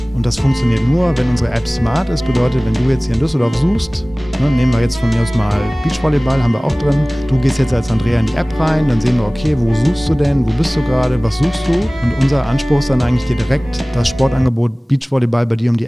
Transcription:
0.00 0.34 A1 medium
0.00 0.34 F#3 medium
0.00 0.34 A3 medium
0.00 0.39 A3 medium
0.00 0.34 D4 medium
0.00 0.35 A4 medium
0.00 0.35 A4 loud
0.00 0.40 A4 medium
0.37 3.32 A1 loud
0.37 2.32 C3 medium
0.37 2.31 E3 medium
0.37 12.99 F#3 medium
0.37 2.31 A3 medium
0.37 0.93 C4 loud
0.37 13.00 F#4 medium
0.37 1.14 A4 medium
0.37 2.32 A4 medium
0.37 kick loud
0.37 closed hi-hat medium
0.60 closed hi-hat soft
0.77 snare soft
0.77 closed hi-hat medium
0.99 1.51 B3 medium
1.16 1.92 A4 medium
1.16 snare loud
1.16 closed hi-hat medium
1.38 kick loud
1.56 2.12 B3 medium
1.56 closed hi-hat medium
1.78 kick medium
1.96 2.71 E5 medium
1.96 closed hi-hat medium
2.19 2.70 C4 loud
2.34 3.49 E3 medium
2.34 3.49 A3 medium
2.34 3.50 C4 medium
2.34 3.50 A4 loud
2.34 snare loud
2.34 closed hi-hat medium
2.58 snare soft
2.75 3.50 A4 medium
2.75 snare loud
2.75 closed hi-hat medium
3.14 kick medium
3.14 closed hi-hat medium
3.37 3.71 C4 medium
3.52 6.47 A1 loud
3.52 5.46 E3 medium
3.52 5.46 A3 medium
3.52 5.47 C4 medium
3.52 5.47 A4 medium
3.52 4.29 C5 medium
3.52 closed hi-hat medium
3.75 kick loud
3.93 kick medium
3.93 closed hi-hat medium
4.17 snare soft
4.33 4.88 C4 loud
4.33 5.08 E5 medium
4.33 snare loud
4.33 closed hi-hat medium
4.72 closed hi-hat medium
4.94 5.46 E4 medium
5.12 5.87 A4 medium
5.12 closed hi-hat medium
5.33 closed hi-hat soft
5.50 6.65 E3 medium
5.50 6.65 A3 medium
5.50 6.66 C4 medium
5.50 6.06 F#4 loud
5.50 6.66 A4 loud
5.50 kick medium
5.50 closed hi-hat medium
5.72 kick loud
5.90 6.66 C5 medium
5.90 snare loud
5.90 closed hi-hat medium
6.13 6.65 C4 loud
6.13 snare soft
6.30 closed hi-hat medium
6.69 8.63 A1 loud
6.69 8.62 F#3 medium
6.69 8.62 A3 medium
6.69 7.24 D4 loud
6.69 8.63 D4 medium
6.69 8.63 A4 medium
6.69 7.45 D5 medium
6.69 kick loud
6.69 closed hi-hat medium
6.92 closed hi-hat soft
7.09 snare soft
7.09 closed hi-hat medium
7.30 7.82 C4 medium
7.48 8.24 F#4 medium
7.48 snare loud
7.48 closed hi-hat medium
7.70 kick medium
7.88 8.43 C4 loud
7.88 closed hi-hat medium
8.09 kick medium
8.27 9.02 A4 medium
8.27 closed hi-hat medium
8.49 9.01 D4 loud
8.66 9.82 E1 loud
8.66 9.81 F#3 medium
8.66 9.81 A3 medium
8.66 9.81 D4 medium
8.66 9.82 A4 loud
8.66 closed hi-hat medium
8.90 snare soft
9.06 9.81 D5 medium
9.06 snare loud
9.06 closed hi-hat medium
9.45 kick medium
9.45 closed hi-hat medium
9.68 10.03 D4 medium
9.84 12.45 A1 loud
9.84 11.78 F#3 medium
9.84 11.78 A3 medium
9.84 11.78 D4 medium
9.84 10.61 F#4 medium
9.84 11.79 A4 medium
9.84 closed hi-hat medium
10.07 kick loud
10.24 kick medium
10.24 closed hi-hat medium
10.48 snare soft
10.64 11.19 D4 loud
10.64 11.40 A4 medium
10.64 snare loud
10.64 closed hi-hat medium
11.03 closed hi-hat medium
11.26 11.77 F#4 medium
11.43 11.79 D5 medium
11.43 snare medium
11.43 closed hi-hat medium
11.53 snare medium
11.53 closed hi-hat medium
11.64 snare medium
11.64 closed hi-hat medium
11.73 snare medium
11.73 closed hi-hat medium
11.82 12.38 E4 loud
11.82 kick loud
11.82 closed hi-hat medium
12.03 kick medium
12.21 12.60 E5 medium
12.21 snare loud
12.21 closed hi-hat medium
12.44 12.98 E1 loud
12.44 12.97 D4 loud
12.44 snare soft
12.60 closed hi-hat medium
13.00 14.48 A1 loud
13.00 14.48 C3 medium
13.00 14.48 E3 medium
13.00 14.48 F#3 medium
13.00 14.48 A3 medium
13.00 13.57 C4 loud
13.00 14.48 F#4 medium
13.00 14.48 A4 medium
13.00 13.76 C5 medium
13.00 kick loud
13.00 closed hi-hat medium
13.22 closed hi-hat soft
13.40 snare soft
13.40 closed hi-hat medium
13.64 14.15 B3 medium
13.79 14.48 E5 medium
13.79 snare loud
13.79 closed hi-hat medium
14.01 kick loud
14.19 14.48 B3 medium
14.19 closed hi-hat medium
14.40 kick medium

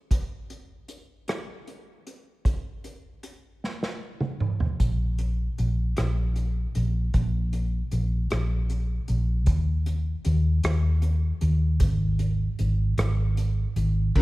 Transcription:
0.11 kick medium
0.11 closed hi-hat medium
0.50 closed hi-hat soft
0.88 closed hi-hat soft
1.28 cross-stick medium
1.28 closed hi-hat medium
1.67 closed hi-hat soft
2.07 closed hi-hat soft
2.45 kick medium
2.45 closed hi-hat medium
2.84 closed hi-hat soft
3.23 closed hi-hat soft
3.64 snare soft
3.83 snare soft
4.20 mid tom soft
4.40 mid tom medium
4.60 floor tom soft
4.80 5.47 A#1 medium
4.80 kick medium
4.80 closed hi-hat medium
5.18 closed hi-hat soft
5.58 5.92 A#1 medium
5.58 closed hi-hat soft
5.97 6.65 A#1 medium
5.97 cross-stick medium
5.97 closed hi-hat medium
6.36 closed hi-hat soft
6.75 7.09 A#1 medium
6.75 closed hi-hat soft
7.14 7.81 A#1 medium
7.14 kick medium
7.14 closed hi-hat medium
7.53 closed hi-hat soft
7.91 8.26 A#1 medium
7.91 closed hi-hat soft
8.30 8.98 A#1 medium
8.30 cross-stick medium
8.30 closed hi-hat medium
8.70 closed hi-hat soft
9.08 9.47 A#1 medium
9.08 closed hi-hat soft
9.46 10.14 D#2 medium
9.46 kick medium
9.46 closed hi-hat medium
9.86 closed hi-hat soft
10.25 10.59 D#2 medium
10.25 closed hi-hat soft
10.63 11.31 D#2 medium
10.63 cross-stick medium
10.63 closed hi-hat medium
11.02 closed hi-hat soft
11.41 11.82 D#2 medium
11.41 closed hi-hat soft
11.80 12.48 G#1 medium
11.80 kick medium
11.80 closed hi-hat medium
12.19 closed hi-hat soft
12.59 12.93 G#1 medium
12.59 closed hi-hat soft
12.98 13.65 G#1 medium
12.98 cross-stick medium
12.98 closed hi-hat medium
13.37 closed hi-hat soft
13.76 14.10 G#1 medium
13.76 closed hi-hat soft
14.15 14.22 C#2 medium
14.15 14.22 C#3 medium
14.15 14.22 C#4 medium
14.15 14.22 F4 medium
14.15 14.22 A#4 medium
14.15 kick medium
14.15 crash medium

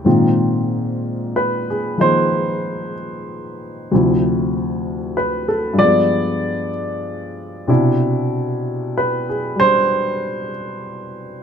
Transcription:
0.05 3.90 G#2 soft
0.05 3.91 A#2 soft
0.05 1.96 D#3 soft
0.05 3.91 C4 soft
0.05 3.91 F4 medium
1.36 1.67 B4 medium
1.70 2.00 G#4 soft
1.98 3.90 D#3 soft
1.98 3.90 F3 soft
1.98 3.90 G#3 soft
1.98 3.91 A#3 soft
1.98 3.91 D#4 soft
1.98 2.92 C5 medium
3.91 5.80 D2 soft
3.91 5.81 C3 soft
3.91 5.76 F3 soft
3.91 5.82 E4 soft
5.17 5.48 B4 medium
5.48 5.79 A4 medium
5.73 7.66 G2 soft
5.78 7.68 F3 soft
5.78 7.70 G#3 soft
5.78 6.69 D5 medium
5.84 7.71 B3 medium
7.67 11.42 B2 soft
7.67 11.42 C3 soft
7.67 9.59 D4 soft
7.67 11.42 E4 medium
8.98 9.28 B4 medium
9.29 9.59 G#4 soft
9.56 11.42 G3 soft
9.56 10.50 C5 medium
9.60 11.42 D4 soft

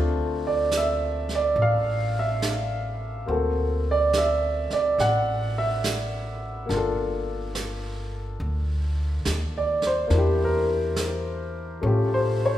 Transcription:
0.00 1.53 D2 medium
0.00 3.29 A3 medium
0.00 3.26 C4 medium
0.00 3.29 D4 medium
0.00 3.30 F4 medium
0.47 0.71 D5 medium
0.71 snare soft
0.71 hi-hat pedal soft
0.77 1.32 E5 medium
1.29 snare soft
1.35 1.59 D5 medium
1.56 3.24 A1 medium
1.56 brush sweep soft
1.62 2.17 F5 medium
2.19 2.99 E5 medium
2.42 snare soft
2.42 hi-hat pedal soft
3.26 4.69 D2 medium
3.26 6.64 A#3 medium
3.26 6.69 C4 soft
3.26 6.70 F#4 medium
3.26 brush sweep soft
3.31 6.71 A4 medium
3.91 4.15 D5 medium
4.13 snare medium
4.13 hi-hat pedal soft
4.18 4.73 E5 medium
4.70 4.99 D5 medium
4.70 muted upright bass stroke soft
4.70 snare soft
4.98 6.65 A1 medium
4.98 5.57 F#5 loud
4.98 brush sweep soft
4.98 snare soft
5.58 6.39 E5 medium
5.84 snare medium
5.84 hi-hat pedal medium
6.66 8.36 G1 medium
6.66 10.05 A#3 medium
6.66 10.09 D4 soft
6.70 10.12 F4 soft
6.70 brush sweep soft
6.70 snare soft
6.77 10.14 A4 medium
7.55 snare soft
7.55 hi-hat pedal medium
8.40 9.21 D2 medium
8.40 brush sweep soft
9.25 10.07 D#2 medium
9.25 snare soft
9.25 hi-hat pedal medium
9.58 9.83 D5 medium
9.82 snare soft
9.87 10.38 C5 medium
10.07 11.79 E2 medium
10.07 11.81 A#3 medium
10.07 11.83 D4 soft
10.07 brush sweep soft
10.07 snare soft
10.14 11.85 E4 medium
10.14 11.85 G4 medium
10.44 11.24 A#4 medium
10.96 snare medium
10.96 hi-hat pedal medium
11.81 12.58 A1 medium
11.81 12.58 A3 medium
11.81 12.58 C#4 soft
11.81 12.58 F4 soft
11.81 brush sweep soft
11.86 12.58 G4 medium
12.14 12.41 C5 medium
12.46 12.58 C#5 medium

